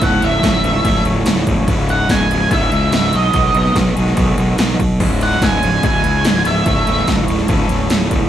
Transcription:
0.01 C#1 A2 E3 A3 C#4 E4 A4 F#5, kick, ride
0.22 C#1 E5, ride
0.43 C#1, kick, snare, ride
0.63 C#1, ride
0.83 C#1 A2 E3 A3 C#4 E4 A4, kick, ride
1.05 C#1, ride
1.26 C#1, snare, ride
1.47 C#1, kick, ride
1.66 C#1 C#2 G#2 C#3 G#3, kick, ride
1.71 E4
1.89 F#5, ride
2.09 C#1 G#5, kick, snare, ride
2.30 C#1, ride
2.50 C#1 C#2 G#2 C#3 G#3 E5, kick, ride
2.54 E4
2.71 C#2, ride
2.92 C#1, snare, ride
3.13 B1 G#2 D#3 G#3 B3 D#4 D#5, ride
3.17 G#4
3.33 B1, kick, ride
3.54 B1, ride
3.66 snare
3.75 B1, kick, snare, ride
3.96 B1 G#2 D#3 G#3 B3 D#4 G#4, ride
4.08 snare
4.17 B1, kick, ride
4.37 B1, ride
4.58 B1, snare, ride
4.79 B1, kick, ride
5.00 C#1 C#2 G#2 C#3 G#3 E4, kick, crash
5.21 F#5, ride
5.32 snare
5.41 C#1 G#5, kick, snare, ride
5.62 C#1, ride
5.83 C#1 C#2 G#2 C#3 G#3 G#5, kick, ride
5.87 E4
6.04 C#2, ride
6.25 C#1, snare, ride
6.45 C#1 E5, ride
6.65 C#1 A2 E3 A3 C#4 E4 A4, kick, ride
6.87 C#1, ride
6.98 snare
7.08 C#1, kick, snare, ride
7.28 C#1, ride
7.39 snare
7.48 C#1 A2 E3 A3 C#4 E4 A4, kick, ride
7.69 C#1, ride
7.90 C#1, snare, ride
8.11 C#1, kick, ride

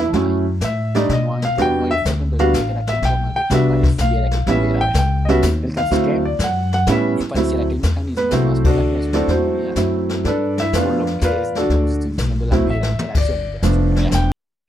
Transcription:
Already playing: E2
0.13 F#2 F#3 A3 C#4 E4, brush sweep, kick, snare
0.61 A2 E5, kick, snare, hi-hat pedal
0.95 G3 A3 D4 D#4 D5, snare
1.09 B2 D#5, kick, snare
1.42 F5, snare
1.58 E2 G3 B3 D4 F#4, brush sweep, kick, snare
1.62 G5
1.91 E5
2.05 D2, kick, snare, hi-hat pedal
2.39 G3 B3 D4 F#4 F5, snare
2.54 A1, kick, snare, hi-hat pedal
2.87 E5, snare
3.02 B1 G5, brush sweep, kick, snare
3.35 G5, muted upright bass stroke
3.50 C2 G3 B3 D4 F#4, kick, snare, hi-hat pedal
3.54 E5
3.83 kick, snare
3.98 B1 F5, kick, snare, hi-hat pedal
4.31 snare
4.47 A1 G3 B3 C#4 E4, brush sweep, kick, snare
4.51 E5
4.81 G5
4.94 C#2, kick, snare, hi-hat pedal
4.99 G5
5.25 G3 B3 C#4 D#5, snare
5.30 F#4 E5
5.42 D#2, kick, snare, hi-hat pedal
5.77 F5, snare
5.91 D2 F#3 A3 C4 E4, brush sweep, kick, snare
6.25 D5
6.39 F#2, kick, snare, hi-hat pedal
6.44 F#5
6.73 F#5, snare
6.87 A2 G3 B3 C#4 E4, kick, snare, hi-hat pedal
6.92 E5
7.20 muted upright bass stroke, snare
7.34 D2 F#3 A3 C4 E4, brush sweep, kick, snare
7.83 E2, kick, snare, hi-hat pedal
8.16 B3 B4, snare
8.31 C2 F#3 A3 C4 E4 F#4 A4 C5, kick, snare, hi-hat pedal
8.65 D4 F#4 A4 D5, kick, crash
8.79 D2, brush sweep
9.13 F#3 A3 C4 D4 E4 F#4 A4 D5, snare
9.27 E2 C4 F#4 A4 C5, kick, snare
9.76 F#2 F#3 A3 C4 E4, kick, snare, hi-hat pedal
10.09 snare
10.25 G2 D4 A4 B4 D5, brush sweep, kick, snare
10.58 E4 E5, snare
10.72 F2 F3 A3 B3 D4 B4 D5 F5, kick, snare, hi-hat pedal
10.77 F4
11.07 snare
11.21 E2 F4 B4 D5 F5, kick, snare, hi-hat pedal
11.55 D4 F#4 A4 D5, snare
11.69 D2, brush sweep, kick, snare
12.18 B1, kick, snare, hi-hat pedal
12.51 F#3 A3 C4 E4, kick, snare
12.67 A1 E5
12.83 snare
12.99 muted upright bass stroke, mid tom
13.15 G1 D5, brush sweep, kick, snare, crash
13.62 F1 F3 A3 B3 D4, kick, snare, hi-hat pedal
13.96 snare
14.11 E1 G5, kick, snare, hi-hat pedal

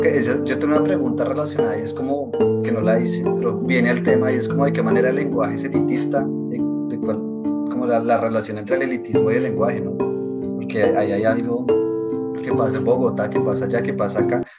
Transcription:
Already playing: G2 D3 A#3 A4
0.33 D4
0.75 D3 A#4
1.59 A#4
2.33 A#4
2.40 A2 A4
2.82 F3
3.23 F4 G4
3.65 F3
4.06 A2 A4
4.49 E3
4.90 G3 G4
5.32 C#4
5.74 D3 F4
6.17 A3
6.59 D4
7.02 A3
7.44 D4
8.71 F4
9.13 C3 A4
9.57 G3
10.00 C4 G4
10.42 G3
10.83 E4 A#4
11.28 C4
11.69 E4 A4
12.12 C4
12.51 C3 G4
12.94 G3
13.35 C3 G4
13.79 G3
14.18 C3 F4

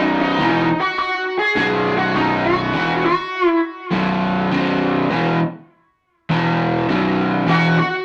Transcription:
Already playing: B1 F#2 B2 D#4
0.21 D#4
0.38 E2 B2 E3
0.50 D#4
0.80 F#4
0.99 F#4
1.39 G#4
1.56 B1 F#2 B2
1.60 G#4
1.97 F#4
2.14 B1 F#2 B2 D#4
2.45 F#4
2.73 E2 B2 E3
3.06 F#4
3.48 E4
3.92 B1 F#2 B2
4.50 B1 F#2 B2
5.10 E2 B2 E3
6.29 E2 B2 E3
6.88 B1 F#2 B2
7.47 E2 B2 E3 F#4
7.79 F#4

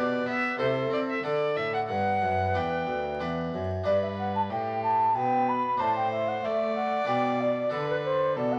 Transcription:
Already playing: B2 D4 G4 B4 D5
0.26 B3 E5
0.58 C3 E4 A4 C5
0.90 C4 D5
1.10 E5
1.23 D3 D4 A4 D5
1.56 A2 E5
1.74 F#5
1.88 G2 B4 F#5
2.22 F#2
2.54 E2 D4 B4 G5
2.87 D2
3.20 E2 D4 B4
3.54 F#2
3.84 G2 D4 B4 D5
4.02 E5
4.19 F#5
4.36 A5
4.50 A2 G4 G5
4.83 A5
5.15 B2 B4 G5
5.49 B5
5.77 A2 D4 C5 A5
5.96 G5
6.11 E5
6.28 F#5
6.43 A3 D5 E5
6.76 F#5
7.04 B2 D4 B4 G5
7.41 D5
7.70 D3 D4 A4 B4
7.90 B4
8.05 C5
8.36 B2 A4 D5
8.52 F#5

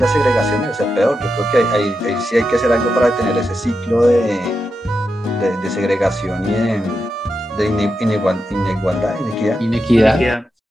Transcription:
0.00 G#1 B4 G#5
0.40 G#3 B3 D#4 G#4
0.62 F#5
0.79 G#3 B3 D#4 G#4 F5
1.02 F#5
1.20 A#1 D5 F5
1.61 F3 A#3 D4 F4
1.81 D#5
1.99 F3 A#3 D4 F4 D5
2.11 D#5
2.15 D5
2.33 D5
2.39 D#2 F#4 D#5
2.80 F#3 A#3 D#4 F4
3.01 A#2
3.21 G#2 F#3 A#3 D#4 F4
3.43 F#2
3.49 G#4
3.63 F#2
3.68 A#4
3.87 D#5
4.02 F#3 A#3 C#4 F#4
4.08 C#5
4.29 B4
4.43 F#3 A#3 C#4 F#4
4.49 A#4
4.71 A#4
4.85 G#2 B4
5.08 G#4
5.24 G#3 B3 D#4 F#4 B4
5.65 G#3 B3 D#4 F#4
5.89 B4
6.05 A#1 D5
6.28 F#5
6.44 G#3 A#3 D4 F4 F5
6.69 D#5
6.84 G#3 A#3 D4 F4
6.88 D5
7.09 D5
7.25 D#2
7.29 F5
7.50 C#5
7.65 F3 A#3 D#4 F4
7.71 D#5
8.07 F3 A#3 D#4 F4
8.33 A#4
8.50 G#1 B4
8.75 F5
8.91 G#3 B3 D#4 G#4 D#5
9.14 C#5
9.31 G#3 B3 D#4 G#4
9.53 B4
9.73 C#2 C#5
9.97 F#5
10.11 G#3 C#4 F4 G#4 F5

